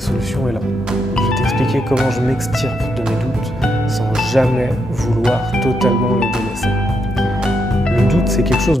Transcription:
0.07 0.58 G1 loud
0.07 0.60 G3 medium
0.07 0.61 B3 medium
0.07 0.62 E4 medium
0.07 0.62 G4 medium
0.07 cajon bass medium
0.20 cajon slap soft
0.34 cajon bass medium
0.48 cajon slap soft
0.61 1.12 G1 medium
0.61 0.87 G3 medium
0.61 0.88 B3 medium
0.61 0.89 E4 medium
0.61 0.90 G4 medium
0.61 cajon slap soft
0.76 cajon slap soft
0.88 1.15 G3 medium
0.88 1.16 B3 medium
0.88 1.17 E4 medium
0.88 1.17 G4 medium
0.88 cajon slap loud
0.88 clap medium
1.16 1.41 G1 medium
1.16 1.43 G3 medium
1.16 1.44 B3 medium
1.16 1.44 E4 medium
1.16 1.45 G4 medium
1.16 1.30 B5 loud
1.16 cajon bass medium
1.30 1.44 A5 loud
1.30 cajon slap soft
1.43 2.21 A1 loud
1.43 1.71 A2 medium
1.43 1.71 D3 medium
1.43 1.69 E3 medium
1.43 1.71 A3 medium
1.43 1.71 D4 medium
1.43 1.72 A4 loud
1.43 1.95 A5 loud
1.43 cajon bass loud
1.71 2.25 E3 medium
1.71 2.25 A3 medium
1.71 2.26 D4 medium
1.71 2.26 A4 medium
1.71 cajon slap soft
1.98 2.50 F#5 medium
1.98 cajon slap loud
1.98 clap loud
2.26 2.76 A1 medium
2.26 2.79 E3 medium
2.26 2.80 A3 medium
2.26 2.81 D4 medium
2.26 2.81 A4 medium
2.26 cajon slap soft
2.53 3.66 E5 loud
2.53 cajon bass medium
2.80 3.31 A1 medium
2.80 3.06 E3 medium
2.80 3.07 A3 medium
2.80 3.08 D4 medium
2.80 3.08 A4 medium
2.80 cajon bass medium
3.07 3.33 E3 medium
3.07 3.34 A3 medium
3.07 3.36 D4 medium
3.07 3.36 A4 medium
3.07 cajon slap loud
3.07 clap medium
3.34 3.60 G1 medium
3.34 3.61 E3 medium
3.34 3.62 A3 medium
3.34 3.62 D4 medium
3.34 3.62 A4 medium
3.34 cajon bass medium
3.48 cajon slap soft
3.62 4.40 A1 loud
3.62 3.89 A2 medium
3.62 3.89 D3 medium
3.62 3.88 E3 loud
3.62 3.89 A3 medium
3.62 3.89 D4 medium
3.62 3.90 A4 loud
3.62 4.14 F#5 loud
3.62 cajon bass loud
3.89 4.43 E3 medium
3.89 4.43 A3 medium
3.89 4.44 D4 medium
3.89 4.45 A4 medium
3.89 cajon slap soft
4.16 4.68 A5 medium
4.16 cajon slap loud
4.16 clap loud
4.43 4.94 A1 loud
4.43 4.97 E3 medium
4.43 4.98 A3 medium
4.43 4.98 D4 medium
4.43 4.99 A4 medium
4.43 cajon bass loud
4.71 cajon bass medium
4.98 5.49 A1 loud
4.98 5.24 E3 medium
4.98 5.25 A3 medium
4.98 5.26 D4 medium
4.98 5.27 A4 medium
4.98 cajon bass medium
5.25 5.52 E3 medium
5.25 5.53 A3 medium
5.25 5.54 D4 medium
5.25 5.54 A4 medium
5.25 5.54 F#5 loud
5.25 cajon slap loud
5.25 clap medium
5.52 6.58 G1 medium
5.52 5.79 G3 medium
5.52 5.80 B3 medium
5.52 5.81 E4 medium
5.52 5.81 G4 medium
5.52 5.81 G5 medium
5.52 cajon bass loud
5.67 cajon slap soft
5.80 6.06 G3 loud
5.80 6.07 B3 medium
5.80 6.08 E4 medium
5.80 6.08 G4 loud
5.80 6.22 B5 loud
5.80 cajon slap soft
6.07 6.60 G3 medium
6.07 6.61 B3 medium
6.07 6.62 E4 medium
6.07 6.63 G4 medium
6.07 cajon slap soft
6.22 6.63 A5 loud
6.34 cajon slap loud
6.34 clap loud
6.62 7.12 G1 loud
6.62 7.15 G3 medium
6.62 7.16 B3 medium
6.62 7.16 E4 medium
6.62 7.17 G4 medium
6.62 7.17 G5 medium
6.62 cajon slap soft
6.89 cajon bass loud
7.16 7.67 G1 loud
7.16 7.42 G3 medium
7.16 7.43 B3 medium
7.16 7.44 E4 medium
7.16 7.45 G4 medium
7.16 7.45 G5 medium
7.16 cajon bass medium
7.43 7.70 G3 medium
7.43 7.71 B3 medium
7.43 7.71 E4 medium
7.43 7.72 G4 medium
7.43 7.87 F#5 medium
7.43 cajon slap loud
7.43 clap medium
7.71 7.96 F#1 loud
7.71 7.97 G3 medium
7.71 7.98 B3 medium
7.71 7.98 E4 medium
7.71 7.99 G4 medium
7.71 cajon bass medium
7.84 8.56 E5 medium
7.84 cajon slap soft
7.98 8.74 G1 loud
7.98 8.24 G3 medium
7.98 8.25 B3 loud
7.98 8.26 E4 loud
7.98 8.27 G4 medium
7.98 cajon bass loud
8.25 8.74 G3 medium
8.25 8.74 B3 medium
8.25 8.74 E4 medium
8.25 8.74 G4 medium
8.25 cajon slap soft
8.40 cajon slap soft
8.53 8.74 A5 medium
8.53 cajon slap loud
8.53 clap loud

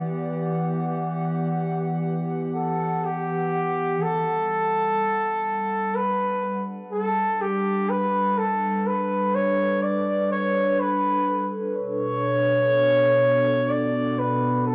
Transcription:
0.00 4.01 E3 medium
0.00 7.04 B3 medium
0.00 4.00 G4 medium
0.00 5.24 D5 medium
0.00 13.54 F#5 medium
2.55 3.06 A4 medium
3.05 4.04 G4 medium
4.00 11.75 G3 medium
4.00 5.97 A4 loud
4.67 14.75 D4 medium
4.84 14.75 A4 medium
5.96 6.65 B4 medium
6.92 7.43 A4 medium
7.41 7.91 G4 medium
7.50 14.75 B4 medium
7.90 8.39 B4 loud
8.38 8.88 A4 medium
8.87 9.37 B4 medium
9.35 9.84 C#5 medium
9.82 10.30 D5 medium
10.32 10.81 C#5 medium
10.80 11.49 B4 medium
11.75 14.75 B2 medium
11.75 13.71 C#5 loud
12.16 14.75 B3 medium
13.69 14.20 D5 medium
14.19 14.66 B4 medium
14.67 14.75 A4 loud

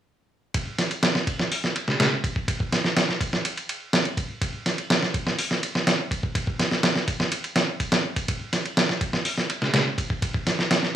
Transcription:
0.54 kick loud
0.54 ride medium
0.79 snare soft
0.79 ride medium
0.91 ride soft
1.03 snare loud
1.03 ride medium
1.15 snare soft
1.27 kick medium
1.27 ride medium
1.39 snare soft
1.52 open hi-hat medium
1.64 snare soft
1.76 ride medium
1.88 snare soft
2.00 snare loud
2.00 ride medium
2.24 kick medium
2.24 ride medium
2.36 kick medium
2.48 kick loud
2.48 ride medium
2.60 kick medium
2.72 snare medium
2.72 ride medium
2.84 snare soft
2.97 snare loud
2.97 ride medium
3.09 snare soft
3.21 kick medium
3.21 ride medium
3.33 snare soft
3.45 ride medium
3.57 ride soft
3.69 ride medium
3.93 snare loud
3.93 ride medium
4.05 ride soft
4.17 kick medium
4.17 ride medium
4.42 kick loud
4.42 ride medium
4.66 snare soft
4.66 ride medium
4.78 ride soft
4.90 snare loud
4.90 ride medium
5.03 snare soft
5.14 kick medium
5.14 ride medium
5.27 snare soft
5.39 open hi-hat medium
5.51 snare soft
5.63 ride medium
5.75 snare soft
5.87 snare loud
5.87 ride medium
6.11 kick medium
6.11 ride medium
6.23 kick medium
6.35 kick loud
6.35 ride medium
6.47 kick medium
6.59 snare medium
6.59 ride medium
6.71 snare soft
6.83 snare loud
6.83 ride medium
6.96 snare soft
7.08 kick medium
7.08 ride medium
7.20 snare soft
7.32 ride medium
7.44 ride soft
7.56 snare loud
7.56 ride medium
7.80 kick medium
7.80 ride medium
7.92 snare loud
7.92 ride medium
8.16 kick medium
8.16 ride medium
8.28 kick loud
8.28 ride medium
8.53 snare soft
8.53 ride medium
8.66 ride soft
8.77 snare loud
8.77 ride medium
8.89 snare soft
9.01 kick medium
9.01 ride medium
9.13 snare soft
9.25 open hi-hat medium
9.38 snare soft
9.50 ride medium
9.62 snare soft
9.74 snare loud
9.74 ride medium
9.98 kick medium
9.98 ride medium
10.10 kick medium
10.22 kick loud
10.22 ride medium
10.34 kick medium
10.47 snare medium
10.47 ride medium
10.59 snare soft
10.71 snare loud
10.71 ride medium
10.83 snare soft

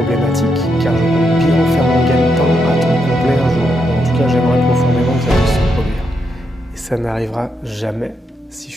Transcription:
0.00 0.59 F#1 medium
0.00 0.58 F#2 medium
0.00 0.58 C#3 medium
0.00 0.59 A3 medium
0.00 0.63 C#4 medium
0.00 0.59 A4 medium
0.00 0.59 C#5 soft
0.00 0.59 F#5 medium
0.61 5.06 E1 medium
0.61 5.05 E2 medium
0.61 4.95 B2 medium
0.61 4.95 F#3 medium
0.61 1.76 E4 loud
0.61 5.09 B4 medium
0.61 5.09 E5 medium
0.61 5.05 F#5 medium
1.78 2.37 B3 loud
2.37 2.79 G#3 loud
2.82 2.96 A3 medium
2.95 3.34 B3 loud
2.95 cymbal swell medium
3.51 3.95 G#3 medium
3.98 4.12 A3 medium
4.10 5.29 B3 loud
5.28 5.63 F#1 medium
5.28 5.62 F#2 medium
5.28 5.54 C#3 medium
5.28 5.54 F#3 medium
5.28 5.54 A3 medium
5.28 5.63 A4 medium
5.28 5.62 C#5 medium
5.28 5.63 F#5 medium
5.28 concert bass drum medium
5.28 crash medium
5.28 impact medium

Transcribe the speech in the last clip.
car je compte bien faire mon gagne-pain à temps complet un jour, ou en tout cas j'aimerais profondément que ça puisse se produire. Et ça n'arrivera jamais si je